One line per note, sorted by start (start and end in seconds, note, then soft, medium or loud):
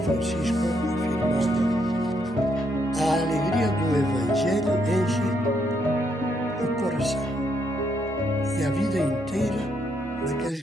0.06 2.32 D#2 medium
0.06 2.32 F#3 medium
0.06 2.36 A#3 medium
0.06 2.36 D#4 soft
0.06 2.36 F#4 soft
0.06 1.17 C#5 medium
0.44 1.05 A#3 soft
0.83 1.44 D#4 soft
1.21 1.82 A#2 soft
1.21 1.57 D#5 medium
1.59 2.21 A#3 soft
1.98 2.36 F#4 soft
2.36 4.63 C#2 soft
2.36 4.68 G#3 medium
2.36 7.00 G#3 soft
2.36 4.67 C#4 soft
2.36 4.67 G#4 medium
2.36 3.10 E5 medium
2.74 3.36 C#4 soft
3.12 3.74 E4 soft
3.12 3.49 G#5 medium
3.51 4.13 G#2 soft
3.51 4.25 F#5 medium
3.90 4.52 C#4 soft
4.29 4.67 G#4 soft
4.29 4.65 E5 medium
4.66 6.96 G#2 soft
4.66 5.81 A#3 medium
4.66 7.00 D#4 soft
4.66 7.00 A#4 soft
4.66 5.40 D#5 medium
5.07 5.68 B2 soft
5.45 6.07 G#4 soft
5.45 5.81 C#5 medium
5.81 6.45 D#3 soft
5.81 6.20 B3 medium
5.81 6.96 D#5 medium
6.21 6.61 B3 soft
6.21 6.84 B3 soft
6.59 7.00 A#3 soft
6.59 6.99 A#4 soft
6.98 9.35 C#2 soft
6.98 8.20 G#3 soft
6.98 10.51 G#3 soft
6.98 9.40 C#4 soft
6.98 9.40 C#5 soft
6.98 8.14 E5 medium
7.37 8.01 C#4 soft
7.78 8.42 G#4 soft
8.17 8.83 G#2 soft
8.17 9.38 C#4 soft
8.17 8.94 C#5 soft
8.59 9.23 C#4 soft
8.99 9.38 C#5 soft
8.99 9.37 D#5 soft
9.38 10.51 C#2 soft
9.38 10.51 B3 soft
9.38 10.51 E4 soft
9.38 10.51 B4 soft
9.38 10.51 C#5 soft
9.80 10.45 E4 soft
10.21 10.51 G#4 soft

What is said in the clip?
Francisco afirmava a alegria do Evangelho enche o coração e a vida inteira daqueles